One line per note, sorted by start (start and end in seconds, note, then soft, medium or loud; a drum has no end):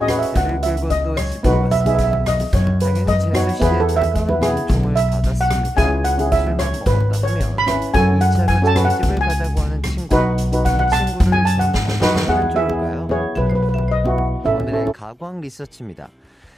0.00 0.22 A1 loud
0.00 0.19 D#5 medium
0.08 0.74 C#4 medium
0.08 0.74 F#4 medium
0.08 0.75 B4 medium
0.08 cross-stick medium
0.08 closed hi-hat medium
0.08 low conga medium
0.19 0.27 E5 medium
0.19 closed hi-hat medium
0.35 1.31 C#2 loud
0.35 0.64 F#5 medium
0.35 kick loud
0.35 closed hi-hat medium
0.35 high conga medium
0.49 high conga medium
0.63 0.91 E5 medium
0.63 closed hi-hat medium
0.77 closed hi-hat medium
0.90 1.15 D#5 medium
0.90 kick medium
0.90 closed hi-hat medium
1.17 1.45 C#5 medium
1.17 cross-stick medium
1.17 closed hi-hat medium
1.17 low conga medium
1.32 closed hi-hat medium
1.43 2.39 B1 loud
1.43 1.68 B3 medium
1.43 1.69 D#4 medium
1.43 1.69 F#4 medium
1.43 1.70 B4 medium
1.43 kick loud
1.43 closed hi-hat medium
1.71 1.79 E5 medium
1.71 closed hi-hat medium
1.71 low conga medium
1.80 1.86 E5 medium
1.85 2.50 B3 medium
1.85 2.50 D#4 medium
1.85 2.50 G#4 medium
1.85 1.94 E5 medium
1.85 closed hi-hat medium
1.85 high conga medium
1.95 2.02 E5 medium
1.95 kick medium
1.95 closed hi-hat medium
2.04 2.10 E5 medium
2.11 2.18 E5 medium
2.11 high conga medium
2.26 2.54 D#5 medium
2.26 cross-stick medium
2.26 closed hi-hat medium
2.26 low conga medium
2.40 closed hi-hat medium
2.40 high conga medium
2.53 3.48 F#2 loud
2.53 2.81 C#5 medium
2.53 kick loud
2.53 closed hi-hat medium
2.53 high conga medium
2.67 high conga medium
2.80 3.09 B4 medium
2.80 closed hi-hat medium
2.95 closed hi-hat medium
3.07 3.35 D#5 medium
3.07 kick medium
3.07 closed hi-hat medium
3.07 low conga medium
3.33 3.50 B3 medium
3.33 3.50 D#4 medium
3.33 3.51 F#4 medium
3.33 3.63 C#5 medium
3.33 cross-stick medium
3.33 closed hi-hat medium
3.33 low conga medium
3.49 closed hi-hat medium
3.60 4.56 E2 loud
3.60 4.02 B3 medium
3.60 4.02 E4 medium
3.60 4.02 G#4 medium
3.60 3.70 B4 medium
3.60 kick loud
3.60 closed hi-hat medium
3.80 3.96 A4 medium
3.89 closed hi-hat medium
3.97 4.74 E5 medium
4.02 closed hi-hat medium
4.02 high conga medium
4.15 kick medium
4.15 closed hi-hat medium
4.28 4.36 B3 medium
4.28 4.37 E4 medium
4.28 4.37 B4 medium
4.28 high conga medium
4.41 5.07 B3 medium
4.41 5.07 E4 medium
4.41 5.08 G#4 medium
4.41 cross-stick medium
4.41 closed hi-hat medium
4.41 low conga medium
4.57 closed hi-hat medium
4.69 5.64 B1 loud
4.69 kick loud
4.69 closed hi-hat medium
4.69 high conga medium
4.83 high conga medium
4.96 5.42 E5 medium
4.96 closed hi-hat medium
5.12 closed hi-hat medium
5.24 kick medium
5.24 closed hi-hat medium
5.41 5.75 F#5 medium
5.50 cross-stick medium
5.50 closed hi-hat medium
5.50 low conga medium
5.65 closed hi-hat medium
5.76 6.73 C#2 loud
5.76 6.02 C#4 medium
5.76 6.02 E4 medium
5.76 6.02 G#4 medium
5.76 6.05 G#5 medium
5.76 kick loud
5.76 closed hi-hat medium
6.04 6.33 F#5 medium
6.04 closed hi-hat medium
6.18 6.83 C#4 medium
6.18 6.84 E4 medium
6.18 6.84 G#4 medium
6.18 closed hi-hat medium
6.18 high conga medium
6.32 6.60 E5 medium
6.32 kick medium
6.32 closed hi-hat medium
6.46 high conga medium
6.59 6.87 C#5 medium
6.59 cross-stick medium
6.59 closed hi-hat medium
6.59 low conga medium
6.74 closed hi-hat medium
6.86 7.81 G#1 medium
6.86 7.20 B4 medium
6.86 kick loud
6.86 closed hi-hat medium
6.86 high conga medium
7.00 high conga medium
7.13 closed hi-hat medium
7.23 7.60 C#5 medium
7.28 closed hi-hat medium
7.41 kick medium
7.41 closed hi-hat medium
7.58 7.96 B5 loud
7.67 7.84 C#4 medium
7.67 7.84 E4 medium
7.67 7.85 B4 medium
7.67 cross-stick medium
7.67 closed hi-hat medium
7.67 low conga medium
7.82 closed hi-hat medium
7.93 8.89 F#2 loud
7.93 8.35 C#4 medium
7.93 8.36 F#4 medium
7.93 8.36 A4 medium
7.93 8.22 G#5 loud
7.93 kick loud
7.93 closed hi-hat medium
8.21 8.46 F#5 medium
8.21 closed hi-hat medium
8.35 closed hi-hat medium
8.35 high conga medium
8.48 8.67 G#5 medium
8.48 kick medium
8.48 closed hi-hat medium
8.62 8.70 C#4 medium
8.62 8.70 F#4 medium
8.62 8.71 A4 medium
8.67 8.75 A5 loud
8.75 9.41 C#4 medium
8.75 9.41 F#4 medium
8.75 9.42 B4 medium
8.75 cross-stick medium
8.75 closed hi-hat medium
8.75 low conga medium
8.85 9.18 F#5 medium
8.90 closed hi-hat medium
9.03 9.98 C#2 loud
9.03 kick loud
9.03 closed hi-hat medium
9.03 high conga medium
9.17 9.71 G#5 medium
9.17 high conga medium
9.30 closed hi-hat medium
9.44 closed hi-hat medium
9.57 kick medium
9.57 closed hi-hat medium
9.84 cross-stick medium
9.84 closed hi-hat medium
9.84 low conga medium
9.98 closed hi-hat medium
10.11 11.06 B1 loud
10.11 10.36 D#4 medium
10.11 10.36 F#4 medium
10.11 10.36 B4 loud
10.11 kick loud
10.11 closed hi-hat medium
10.38 closed hi-hat medium
10.52 11.17 D#4 medium
10.52 11.17 F#4 medium
10.52 11.18 B4 medium
10.52 closed hi-hat medium
10.65 10.78 F#5 medium
10.65 kick medium
10.65 closed hi-hat medium
10.79 10.93 F#5 medium
10.79 high conga medium
10.92 11.31 A5 loud
10.92 cross-stick medium
10.92 closed hi-hat medium
10.92 low conga medium
11.07 closed hi-hat medium
11.20 11.67 F#2 loud
11.20 kick loud
11.20 closed hi-hat medium
11.32 11.46 G#5 medium
11.32 high conga medium
11.45 11.61 A5 medium
11.45 closed hi-hat medium
11.59 11.85 F#5 medium
11.59 closed hi-hat medium
11.59 high conga medium
11.74 11.98 G#2 medium
11.74 kick medium
11.74 snare medium
11.74 high conga medium
11.87 snare medium
11.87 high conga medium
12.00 12.26 F#2 medium
12.00 12.18 D#4 medium
12.00 12.18 F#4 medium
12.00 12.18 B4 loud
12.00 snare medium
12.00 low conga medium
12.15 snare medium
12.15 low conga medium
12.27 13.23 E2 medium
12.27 12.44 B3 medium
12.27 12.45 E4 medium
12.27 12.46 G#4 medium
12.27 12.56 F#5 medium
12.42 high conga medium
12.55 12.63 B3 medium
12.55 12.64 E4 medium
12.55 12.64 G#4 medium
12.55 13.06 E5 medium
12.69 12.93 B3 medium
12.69 12.94 E4 medium
12.69 12.94 G#4 medium
12.69 high conga medium
13.09 13.66 B3 medium
13.09 13.67 E4 medium
13.09 13.67 G#4 medium
13.09 13.23 C#5 medium
13.09 low conga medium
13.36 14.32 B1 loud
13.36 13.45 B4 medium
13.36 high conga medium
13.47 13.53 B4 soft
13.51 low conga medium
13.55 13.60 B4 medium
13.63 13.68 B4 medium
13.69 13.74 B4 medium
13.75 13.82 B4 medium
13.75 high conga medium
13.91 14.42 D#5 medium
14.05 14.29 B3 medium
14.05 14.30 E4 medium
14.05 14.30 F#4 medium
14.05 high conga medium
14.18 low conga medium
14.44 14.94 A1 medium
14.44 14.62 C#4 medium
14.44 14.62 E4 medium
14.44 14.63 A4 medium
14.44 14.94 E5 medium
14.60 high conga medium
14.72 14.80 C#4 medium
14.72 14.81 E4 medium
14.72 14.81 A4 medium
14.86 14.94 C#4 medium
14.86 14.94 E4 medium
14.86 14.94 A4 medium
14.86 high conga medium